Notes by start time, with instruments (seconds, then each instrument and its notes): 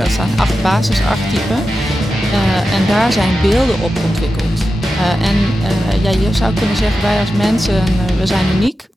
0.05 picked electric bass A1, distorted electric guitar A2, kick, open hi-hat
0.15 picked electric bass A1, distorted electric guitar A2
0.26 picked electric bass A1, distorted electric guitar A2, snare, open hi-hat
0.37 picked electric bass C2, distorted electric guitar C3, kick
0.48 picked electric bass A1, distorted electric guitar A2, snare, open hi-hat
0.59 picked electric bass A1, distorted electric guitar A2
0.70 picked electric bass A1, distorted electric guitar A2, open hi-hat
0.91 picked electric bass G1, distorted electric guitar G2, kick, open hi-hat
1.14 open hi-hat
1.35 picked electric bass D#2, distorted electric guitar D#3, snare, open hi-hat
1.45 picked electric bass A1, distorted electric guitar A2
1.56 picked electric bass A1, distorted electric guitar A2, open hi-hat
1.67 picked electric bass A1, distorted electric guitar A2
1.78 picked electric bass D2, distorted electric guitar D3, high tom
1.90 snare
2.00 picked electric bass A1, distorted electric guitar A2, snare
2.10 picked electric bass A1, distorted electric guitar A2, high tom
2.23 snare
2.33 snare
2.43 picked electric bass D#2, distorted electric guitar D#3, mid tom
2.56 snare
2.65 picked electric bass G1, distorted electric guitar G2, snare
2.77 snare
2.86 picked electric bass C2, distorted electric guitar C3, snare
2.99 snare
3.08 picked electric bass A1, distorted electric guitar A2, snare
3.18 picked electric bass C2, distorted electric guitar C3, floor tom
3.29 picked electric bass D#2, distorted electric guitar D#3, floor tom
3.41 floor tom
3.52 picked electric bass A1, distorted electric guitar A2 E3 A3, kick, crash
3.72 picked electric bass A1, distorted electric guitar A2 E3
3.95 picked electric bass A1, distorted electric guitar A2 E3, snare, open hi-hat
4.17 picked electric bass A1, distorted electric guitar A2 E3, kick
4.39 picked electric bass A1, distorted electric guitar A2 E3, kick, open hi-hat
4.61 picked electric bass A1, distorted electric guitar A2 E3, kick
4.81 picked electric bass D2, distorted electric guitar A2 E3 A3, snare, open hi-hat
5.04 picked electric bass A1, distorted electric guitar A2 E3
5.26 picked electric bass A1, distorted electric guitar A2 E3 A3, kick, open hi-hat
5.48 picked electric bass A1, distorted electric guitar A2 E3
5.60 snare
5.70 picked electric bass A1, distorted electric guitar A2 E3, snare, open hi-hat
5.91 picked electric bass A1, distorted electric guitar A2 E3, kick
6.13 picked electric bass A1, distorted electric guitar A2 E3, kick, open hi-hat
6.35 picked electric bass A1, distorted electric guitar A2 E3, kick
6.56 picked electric bass G1, distorted electric guitar G2 D3 G3, snare, open hi-hat
6.78 picked electric bass E1, distorted electric guitar E2 B2 E3, kick
6.90 snare
7.00 picked electric bass A1, distorted electric guitar A2 E3 A3, open hi-hat
7.22 picked electric bass A1, distorted electric guitar A2 E3
7.34 snare
7.43 picked electric bass A1, distorted electric guitar A2 E3, snare, open hi-hat
7.65 picked electric bass A1, distorted electric guitar A2 E3, kick
7.87 picked electric bass A1, distorted electric guitar A2 E3, kick, open hi-hat
8.09 picked electric bass A1, distorted electric guitar A2 E3, kick
8.30 picked electric bass D2, distorted electric guitar A2 E3 A3, snare, open hi-hat
8.52 picked electric bass A1, distorted electric guitar A2 E3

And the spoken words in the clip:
Dat zijn acht basisarchetypen. Eh, en daar zijn beelden op ontwikkeld. Eh, en eh, ja, je zou kunnen zeggen, wij als mensen, we zijn uniek.